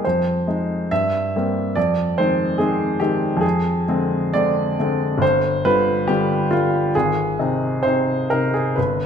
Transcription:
0.05 0.47 F2 soft
0.05 0.91 C5 medium
0.47 0.87 G#3 soft
0.47 0.87 D#4 soft
0.91 1.33 G2 soft
0.91 1.76 E5 medium
1.36 1.73 G3 soft
1.36 1.73 A#3 soft
1.36 1.73 C4 soft
1.75 2.17 F2 soft
1.75 2.18 D5 medium
2.18 2.56 D#3 soft
2.18 2.57 G#3 soft
2.18 2.56 C4 soft
2.18 2.59 C5 medium
2.58 2.97 D#3 soft
2.58 2.97 G#3 soft
2.58 2.98 C4 soft
2.58 3.00 G#4 medium
3.00 3.39 D#3 soft
3.00 3.40 G#3 soft
3.00 3.40 C4 soft
3.00 3.43 G4 medium
3.37 3.84 F2 soft
3.37 4.34 G#4 medium
3.88 4.31 D3 soft
3.88 4.31 G#3 soft
3.88 4.31 C4 soft
4.34 4.75 D3 soft
4.34 4.75 G#3 soft
4.34 4.75 C4 soft
4.34 5.21 D5 medium
4.79 5.18 D3 soft
4.79 5.18 G#3 soft
4.79 5.19 C4 soft
5.18 5.61 G1 medium
5.22 5.65 C5 medium
5.65 6.05 D3 soft
5.65 6.04 G3 soft
5.65 6.05 F4 soft
5.65 6.08 B4 medium
6.07 6.48 D3 soft
6.07 6.48 G3 soft
6.07 6.48 F4 soft
6.07 6.51 G4 medium
6.51 6.91 D3 soft
6.51 6.91 G3 soft
6.51 6.94 F4 medium
6.95 7.38 G#1 soft
6.95 7.84 G#4 medium
7.39 7.80 C3 soft
7.39 7.80 C4 soft
7.39 7.80 D#4 soft
7.83 8.26 C3 soft
7.83 8.26 C4 soft
7.83 8.26 D#4 soft
7.83 8.29 C5 medium
8.30 8.74 C3 soft
8.30 8.74 C4 soft
8.30 8.74 D#4 soft
8.30 8.53 A#4 medium
8.54 8.77 G#4 medium
8.76 9.05 G1 soft
8.76 9.05 B4 medium

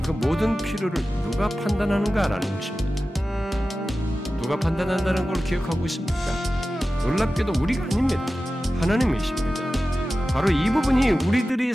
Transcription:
0.00 0.13 D#1 medium
0.00 3.11 A#2 medium
0.00 0.20 D#3 medium
0.00 0.19 G3 medium
0.00 0.20 D#4 loud
0.04 closed hi-hat medium
0.23 0.49 G1 medium
0.23 3.13 D3 medium
0.23 3.13 G3 medium
0.23 0.80 D4 loud
0.23 3.13 F4 loud
0.23 kick loud
0.23 closed hi-hat medium
0.59 0.73 G1 loud
0.59 closed hi-hat medium
0.78 closed hi-hat medium
0.96 1.22 G1 medium
0.96 2.07 A#3 loud
0.96 snare loud
0.96 closed hi-hat medium
1.33 1.46 G1 medium
1.33 closed hi-hat medium
1.51 closed hi-hat medium
1.69 1.95 G1 loud
1.69 kick loud
1.69 closed hi-hat medium
2.06 2.32 G1 loud
2.06 3.01 A3 medium
2.06 closed hi-hat medium
2.24 closed hi-hat medium
2.42 2.56 G2 loud
2.42 snare loud
2.42 closed hi-hat medium
2.79 3.05 G1 medium
2.79 closed hi-hat medium
2.97 closed hi-hat medium
3.15 3.42 A1 medium
3.15 6.05 C3 medium
3.15 4.11 G3 loud
3.15 4.60 G3 medium
3.15 4.60 A3 medium
3.15 6.05 D#4 loud
3.15 kick loud
3.15 closed hi-hat medium
3.52 3.65 A1 loud
3.52 snare soft
3.52 closed hi-hat medium
3.70 closed hi-hat medium
3.89 4.15 A1 medium
3.89 snare loud
3.89 closed hi-hat medium
4.25 4.38 A1 medium
4.25 5.94 G3 loud
4.25 closed hi-hat medium
4.44 closed hi-hat medium
4.62 4.88 F1 loud
4.62 6.07 F3 medium
4.62 6.07 A#3 medium
4.62 kick loud
4.62 closed hi-hat medium
4.98 5.25 C2 medium
4.98 closed hi-hat medium
5.17 closed hi-hat medium
5.35 5.61 F1 medium
5.35 snare loud
5.35 closed hi-hat medium
5.72 5.85 F1 loud
5.72 closed hi-hat medium
5.90 closed hi-hat medium
6.08 6.35 F1 loud
6.08 11.50 C3 medium
6.08 11.50 F3 medium
6.08 11.50 A3 medium
6.08 11.50 F4 medium
6.08 6.83 F4 loud
6.08 kick loud
6.08 closed hi-hat loud
6.08 crash loud
6.08 cabasa soft
6.27 cabasa soft
6.45 6.58 F1 loud
6.45 closed hi-hat medium
6.45 cabasa medium
6.63 closed hi-hat medium
6.63 cabasa soft
6.81 7.08 F1 medium
6.81 7.76 D4 medium
6.81 snare loud
6.81 closed hi-hat medium
6.81 cabasa soft
7.00 cabasa soft
7.18 7.31 F1 medium
7.18 closed hi-hat medium
7.18 cabasa medium
7.36 kick loud
7.36 closed hi-hat medium
7.36 cabasa soft
7.55 7.81 F1 loud
7.55 kick loud
7.55 closed hi-hat loud
7.55 cabasa soft
7.73 cabasa soft
7.91 8.17 F1 loud
7.91 8.86 C4 loud
7.91 kick medium
7.91 closed hi-hat medium
7.91 cabasa medium
8.09 closed hi-hat medium
8.09 cabasa soft
8.28 8.41 F2 loud
8.28 snare loud
8.28 closed hi-hat medium
8.28 cabasa soft
8.46 cabasa soft
8.64 8.91 F1 medium
8.64 closed hi-hat medium
8.64 cabasa medium
8.83 closed hi-hat medium
8.83 cabasa soft
9.01 9.27 F1 loud
9.01 10.12 D#4 loud
9.01 kick loud
9.01 closed hi-hat loud
9.01 cabasa soft
9.19 cabasa soft
9.37 9.51 F1 loud
9.37 closed hi-hat medium
9.37 cabasa medium
9.56 closed hi-hat medium
9.56 cabasa soft
9.74 10.00 F1 medium
9.74 snare loud
9.74 closed hi-hat loud
9.74 cabasa soft
9.92 cabasa soft
10.11 10.24 F1 medium
10.11 11.50 C4 loud
10.11 closed hi-hat medium
10.11 cabasa medium
10.29 kick loud
10.29 closed hi-hat medium
10.29 cabasa soft
10.47 10.74 F1 loud
10.47 kick loud
10.47 closed hi-hat loud
10.47 cabasa soft
10.65 cabasa soft
10.84 11.10 F1 loud
10.84 closed hi-hat medium
10.84 cabasa medium
11.02 closed hi-hat medium
11.02 cabasa soft
11.20 11.34 F2 loud
11.20 snare loud
11.20 closed hi-hat loud
11.20 cabasa soft
11.39 cabasa soft

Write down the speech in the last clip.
그 모든 필요를 누가 판단하는가라는 것입니다. 누가 판단한다는 걸 기억하고 있습니까? 놀랍게도 우리가 아닙니다. 하나님이십니다. 바로 이 부분이 우리들이